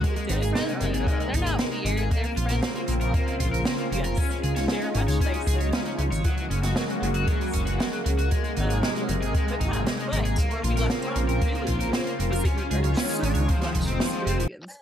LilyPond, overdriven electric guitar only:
\new Staff \with { instrumentName = "Overdriven electric guitar" } { \time 4/4 \key bes \minor \tempo 4 = 116 aes16 aes16 ees'16 aes'16 aes16 aes16 aes16 aes'16 aes16 aes16 ees'16 aes'16 aes16 aes16 aes16 aes'16 | bes16 bes16 f'16 bes'16 bes16 bes16 bes16 bes'16 bes16 bes16 f'16 bes'16 bes16 bes16 bes16 bes'16 | des'16 des'16 aes'16 des''16 des'16 des'16 des'16 des''16 des'16 des'16 aes'16 des''16 des'16 des'16 des'16 des''16 | ges16 ges16 des'16 ges'16 ges16 ges16 ges16 ges'16 ges16 ges16 des'16 ges'16 ges16 ges16 ges16 ges'16 |
aes16 aes16 ees'16 aes'16 aes16 aes16 aes16 aes'16 aes16 aes16 ees'16 aes'16 aes16 aes16 aes16 aes'16 | bes16 bes16 f'16 bes'16 bes16 bes16 bes16 bes'16 bes16 bes16 f'16 bes'16 bes16 bes16 bes16 bes'16 | des'16 des'16 aes'16 des''16 des'16 des'16 des'16 des''16 f16 f16 f16 c'16 f16 f16 c'16 f16 | }